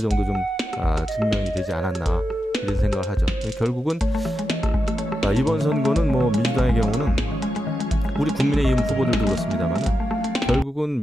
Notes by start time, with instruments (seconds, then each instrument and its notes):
0.11 soft synth lead F#5, kick, closed hi-hat
0.35 cross-stick
0.59 snare, closed hi-hat
0.73 cross-stick, closed hi-hat
0.84 kick
0.97 cross-stick, closed hi-hat
1.08 soft synth lead D#5, closed hi-hat
1.22 cross-stick
1.33 kick, snare
1.46 closed hi-hat
1.57 soft synth lead C#5, closed hi-hat
1.65 soft synth lead D#5
1.71 soft synth lead C#5, closed hi-hat
1.95 cross-stick, closed hi-hat
2.06 soft synth lead A4, kick, closed hi-hat
2.30 cross-stick
2.55 soft synth lead B4, snare, closed hi-hat
2.68 kick, cross-stick, closed hi-hat
2.75 kick
2.79 soft synth lead C5, kick
2.84 kick
2.93 cross-stick, closed hi-hat
3.03 closed hi-hat
3.17 kick
3.28 kick, snare
3.41 closed hi-hat
3.44 closed hi-hat
3.47 closed hi-hat
3.49 closed hi-hat
3.52 closed hi-hat
3.56 closed hi-hat
3.59 closed hi-hat
3.62 closed hi-hat
3.66 closed hi-hat
3.90 closed hi-hat
4.01 string machine E3 A3 C#4 A4 C#5, synth arpeggio sound A3, soft synth lead C#5, kick, closed hi-hat
4.15 synth arpeggio sound A3
4.25 synth arpeggio sound E3, cross-stick
4.39 synth arpeggio sound G#3, closed hi-hat
4.50 synth arpeggio sound E3, soft synth lead D#5, snare, closed hi-hat
4.63 synth arpeggio sound A3, kick, cross-stick, closed hi-hat
4.66 cross-stick
4.69 cross-stick
4.71 cross-stick
4.74 synth arpeggio sound G#3, kick, cross-stick
4.77 cross-stick
4.81 cross-stick
4.84 cross-stick
4.88 synth arpeggio sound A3, cross-stick, closed hi-hat
4.98 synth arpeggio sound A3, soft synth lead C#5, closed hi-hat
5.12 synth arpeggio sound A3, cross-stick
5.23 synth arpeggio sound C#4, kick, cross-stick, snare
5.36 synth arpeggio sound A3, closed hi-hat
5.47 synth arpeggio sound A2, closed hi-hat
5.61 synth arpeggio sound E3, closed hi-hat
5.72 synth arpeggio sound A3, soft synth lead E5
5.85 synth arpeggio sound A3, cross-stick, closed hi-hat
5.96 synth arpeggio sound D#3, string machine F3 G#3 G#4, soft synth lead C#5, kick, closed hi-hat
6.10 synth arpeggio sound G#3
6.20 synth arpeggio sound D#3, cross-stick
6.34 synth arpeggio sound G#3, closed hi-hat
6.45 synth arpeggio sound G#3, soft synth lead F5, snare, closed hi-hat
6.58 synth arpeggio sound G#3, kick, cross-stick, closed hi-hat
6.69 synth arpeggio sound G#3, kick
6.83 synth arpeggio sound G#3, cross-stick, closed hi-hat
6.88 cross-stick
6.94 synth arpeggio sound C#4, cross-stick, closed hi-hat
7.00 cross-stick
7.07 synth arpeggio sound G#3, kick
7.18 synth arpeggio sound G#2, kick, snare
7.32 synth arpeggio sound D#3
7.42 synth arpeggio sound G#3, closed hi-hat
7.56 synth arpeggio sound G#3, closed hi-hat
7.67 synth arpeggio sound D#3
7.80 synth arpeggio sound G#3, closed hi-hat
7.91 synth arpeggio sound E3, string machine F#3 A#3 A#4, kick, closed hi-hat
8.05 synth arpeggio sound G#3
8.15 synth arpeggio sound G#3, cross-stick
8.29 synth arpeggio sound G#3, closed hi-hat
8.40 synth arpeggio sound G#3, snare, closed hi-hat
8.54 synth arpeggio sound G#3, kick, cross-stick, closed hi-hat
8.56 cross-stick
8.61 synth arpeggio sound C#4, kick, cross-stick
8.64 soft synth lead D#5, cross-stick
8.69 cross-stick
8.73 cross-stick
8.78 synth arpeggio sound G#3, cross-stick, closed hi-hat
8.89 synth arpeggio sound G#2, closed hi-hat
9.02 synth arpeggio sound E3, cross-stick
9.05 cross-stick
9.08 cross-stick
9.10 synth arpeggio sound G#3, kick, cross-stick
9.13 cross-stick, snare
9.17 cross-stick
9.20 cross-stick
9.23 synth arpeggio sound G#3, cross-stick, closed hi-hat
9.29 closed hi-hat
9.31 closed hi-hat
9.33 closed hi-hat
9.35 closed hi-hat
9.38 synth arpeggio sound E3, soft synth lead E5, closed hi-hat
9.51 synth arpeggio sound G#3, closed hi-hat
9.62 synth arpeggio sound E3
9.76 synth arpeggio sound G#3, cross-stick, closed hi-hat
9.78 closed hi-hat
9.81 closed hi-hat
9.84 synth arpeggio sound G3, kick, closed hi-hat
9.86 string machine F3 C4 D4 A4 D5, soft synth lead F5, closed hi-hat
10.00 synth arpeggio sound A3
10.11 synth arpeggio sound A3, cross-stick
10.24 synth arpeggio sound A3, closed hi-hat
10.35 synth arpeggio sound C4, soft synth lead G5, snare, closed hi-hat
10.42 snare
10.49 synth arpeggio sound A3, kick, cross-stick, snare, closed hi-hat
10.54 snare